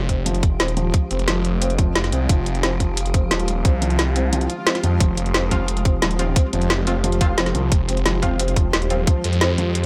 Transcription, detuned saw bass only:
0.00 0.59 F1 loud
0.60 0.92 D#1 loud
1.11 1.94 F1 loud
1.96 2.11 F1 medium
2.12 2.28 C2 loud
2.29 2.45 F1 medium
2.46 3.30 F1 loud
3.31 3.64 D#1 loud
3.65 4.48 C2 medium
4.84 4.99 F2 loud
5.00 5.16 F1 medium
5.17 6.01 F1 loud
6.02 6.35 D#1 loud
6.53 7.37 F1 medium
7.38 7.53 F1 loud
7.55 7.70 C2 loud
7.72 7.87 F1 medium
7.89 8.72 F1 loud
8.74 9.06 D#1 loud
9.24 9.57 F2 loud
9.58 9.85 F2 medium

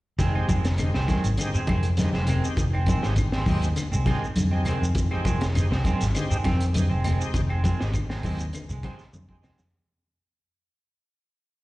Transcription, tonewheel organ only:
0.34 0.50 G#3 medium
0.34 0.50 C4 medium
0.34 0.50 D#4 medium
0.34 0.51 G4 medium
0.79 1.00 G#3 medium
0.79 1.00 C4 medium
0.79 1.01 D#4 medium
0.79 1.01 G4 medium
1.39 1.60 G#3 medium
1.39 1.61 C4 medium
1.39 1.61 D#4 medium
1.39 1.61 G4 loud
1.98 2.15 G#3 medium
1.98 2.15 C4 medium
1.98 2.15 D#4 medium
1.98 2.15 G4 medium
2.43 2.64 G#3 medium
2.43 2.65 C4 medium
2.43 2.65 D#4 medium
2.43 2.65 G4 medium
3.02 3.18 G#3 medium
3.02 3.18 C4 medium
3.02 3.18 D#4 medium
3.02 3.18 G4 medium
3.46 3.68 G#3 medium
3.46 3.69 C4 medium
3.46 3.69 D#4 medium
3.46 3.69 G4 medium
4.06 4.23 G#3 medium
4.06 4.23 C4 medium
4.06 4.23 D#4 medium
4.06 4.24 G4 medium
4.51 4.73 G#3 medium
4.51 4.73 C4 medium
4.51 4.73 D#4 medium
4.51 4.73 G4 medium
5.12 5.27 G#3 medium
5.12 5.27 C4 medium
5.12 5.27 D#4 medium
5.12 5.28 G4 medium
5.54 5.77 G#3 medium
5.54 5.77 C4 medium
5.54 5.78 D#4 medium
5.54 5.78 G4 medium
6.14 6.37 G#3 medium
6.14 6.37 C4 medium
6.14 6.38 D#4 medium
6.14 6.38 G4 medium
6.73 6.91 G#3 medium
6.73 6.91 C4 medium
6.73 6.91 D#4 medium
6.73 6.92 G4 medium
7.19 7.41 G#3 medium
7.19 7.41 C4 medium
7.19 7.41 D#4 medium
7.19 7.42 G4 medium
7.79 7.95 G#3 medium
7.79 7.95 C4 medium
7.79 7.96 D#4 medium
7.79 7.96 G4 medium
8.23 8.46 G#3 medium
8.23 8.46 C4 medium
8.23 8.46 D#4 medium
8.23 8.47 G4 medium
8.83 9.00 G#3 medium
8.83 9.00 C4 medium
8.83 9.00 D#4 medium
8.83 9.01 G4 medium
9.29 9.50 G#3 medium
9.29 9.51 C4 medium
9.29 9.51 D#4 medium
9.29 9.51 G4 medium

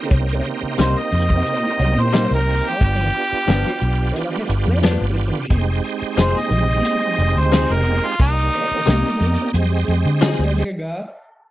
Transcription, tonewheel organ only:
0.00 2.77 A#3 medium
0.00 2.77 C4 medium
0.00 2.77 D#4 medium
0.00 2.77 G4 medium
2.80 5.46 B3 medium
2.80 5.46 D4 medium
2.80 5.46 F4 medium
2.80 5.47 G4 medium
5.50 8.15 G#3 medium
5.50 8.15 C4 medium
5.50 8.16 D#4 medium
5.50 8.16 G4 medium
8.19 9.51 A#3 medium
8.19 9.52 D#4 medium
8.19 9.52 G4 medium
8.19 9.51 D5 medium
9.53 10.65 G#3 medium
9.53 10.65 C4 medium
9.53 10.65 G4 medium
9.53 10.65 D#5 medium

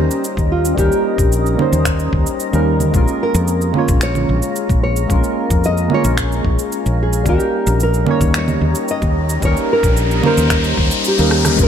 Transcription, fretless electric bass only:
0.37 0.74 D#2 medium
0.77 0.89 D#2 medium
1.18 1.55 A#1 medium
1.72 2.09 D#2 medium
2.13 2.24 D#2 medium
2.53 2.90 D#2 medium
2.94 3.05 A#1 medium
3.35 3.71 F2 loud
3.88 4.25 A#1 medium
4.29 4.40 A#1 medium
4.70 5.07 A#1 medium
5.10 5.21 A#1 medium
5.50 5.87 F2 loud
6.04 6.42 A#1 loud
6.44 6.56 A#1 medium
6.86 7.23 A#1 medium
7.25 7.37 D#2 medium
7.67 8.04 A#1 loud
8.21 8.58 D#2 loud
8.61 8.73 D#2 medium
9.02 9.39 D#2 medium
9.42 9.54 D#2 medium
9.83 10.20 A#1 loud
10.37 10.74 D#2 medium
10.78 10.89 D#2 medium
11.19 11.56 D#2 medium
11.58 11.68 A#1 medium

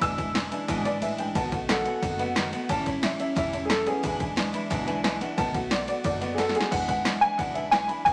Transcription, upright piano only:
0.02 0.67 E6 loud
0.85 1.01 D5 loud
1.02 1.18 E5 medium
1.19 1.35 G5 medium
1.36 1.68 A5 loud
1.69 2.32 A4 medium
1.69 2.35 F#5 loud
2.70 3.02 A5 loud
3.04 3.19 E5 medium
3.20 3.36 E5 loud
3.37 3.69 E5 loud
3.65 3.68 G#4 medium
3.70 3.86 A4 loud
3.86 4.18 B3 medium
3.86 4.20 G#4 medium
5.38 5.70 A5 loud
5.71 5.87 D5 loud
5.88 6.04 D5 loud
6.05 6.38 D5 loud
6.34 6.37 G#4 medium
6.39 6.55 A4 loud
6.56 6.72 G#4 loud
6.71 6.87 F#5 loud
6.88 7.23 F#5 loud
7.21 7.39 G#5 loud
7.38 7.56 F#5 loud
7.54 7.72 E5 medium
7.71 7.89 G#5 loud
7.88 8.06 B5 medium
8.05 8.12 G#5 loud

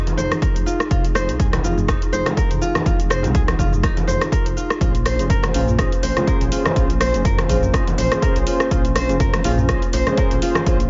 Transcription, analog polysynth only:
4.81 4.92 C#4 medium
4.81 4.92 F4 medium
4.81 4.92 G#4 medium
4.81 4.92 C5 medium
5.19 5.25 C#4 medium
5.19 5.25 F4 medium
5.19 5.25 G#4 medium
5.19 5.25 C5 medium
5.54 5.61 C#4 loud
5.54 5.61 F4 medium
5.54 5.61 G#4 medium
5.54 5.61 C5 loud
5.79 5.90 C#4 medium
5.79 5.90 F4 medium
5.79 5.90 G#4 medium
5.79 5.90 C5 loud
6.16 6.49 C#4 medium
6.16 6.49 F4 medium
6.16 6.49 G#4 medium
6.16 6.49 C5 loud
6.52 6.74 C#4 medium
6.52 6.74 F4 medium
6.52 6.74 G#4 medium
6.52 6.74 C5 medium
6.76 6.88 C#4 medium
6.76 6.88 F4 medium
6.76 6.88 G#4 medium
6.76 6.88 C5 loud
7.14 7.20 C#4 medium
7.14 7.20 F4 medium
7.14 7.20 G#4 medium
7.14 7.20 C5 medium
7.49 7.56 C#4 loud
7.49 7.56 F4 medium
7.49 7.56 G#4 medium
7.49 7.56 C5 loud
7.73 7.85 C#4 medium
7.73 7.85 F4 medium
7.73 7.85 G#4 medium
7.73 7.85 C5 loud
8.11 8.44 C#4 medium
8.11 8.44 F4 medium
8.11 8.44 G#4 medium
8.11 8.44 C5 loud
8.47 8.69 C#4 medium
8.47 8.69 F4 medium
8.47 8.69 G#4 medium
8.47 8.69 C5 medium
8.71 8.83 C#4 medium
8.71 8.83 F4 medium
8.71 8.83 G#4 medium
8.71 8.83 C5 medium
9.09 9.15 C#4 medium
9.09 9.15 F4 medium
9.09 9.15 G#4 medium
9.09 9.15 C5 loud
9.44 9.52 C#4 loud
9.44 9.51 F4 medium
9.44 9.52 G#4 medium
9.44 9.52 C5 loud
9.69 9.80 C#4 medium
9.69 9.80 F4 medium
9.69 9.80 G#4 medium
9.69 9.80 C5 loud
10.06 10.39 C#4 medium
10.06 10.39 F4 medium
10.06 10.39 G#4 medium
10.06 10.39 C5 loud
10.42 10.64 C#4 medium
10.42 10.64 F4 medium
10.42 10.64 G#4 medium
10.42 10.64 C5 medium
10.66 10.78 C#4 medium
10.66 10.78 F4 medium
10.66 10.78 G#4 medium
10.66 10.78 C5 loud

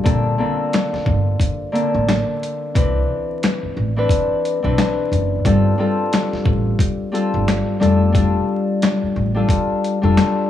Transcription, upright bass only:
0.06 0.32 A#1 loud
0.93 muted upright bass stroke soft
1.06 1.33 G1 medium
1.95 2.21 A1 medium
2.76 3.02 C2 loud
3.63 muted upright bass stroke soft
3.77 4.03 A1 medium
4.64 4.75 B1 medium
5.12 5.38 F#1 medium
5.45 5.72 G1 loud
6.33 muted upright bass stroke soft
6.46 6.72 A1 medium
7.34 7.60 G1 medium
7.81 8.34 F1 loud
9.02 muted upright bass stroke soft
9.16 9.42 A1 medium
10.03 10.14 F1 medium

